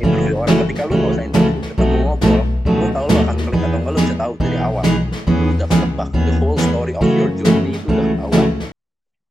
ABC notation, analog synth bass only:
X:1
M:4/4
L:1/8
Q:"Swing" 1/4=138
K:F#dor
V:1 name="Analog synth bass" clef=bass
F,,,4 C,,4 | B,,,2 B,,,2 C,,2 D,,2 | E,,4 B,,,4 | E,,2 C,,2 D,,2 E,,2 |
F,,4 C,,4 |]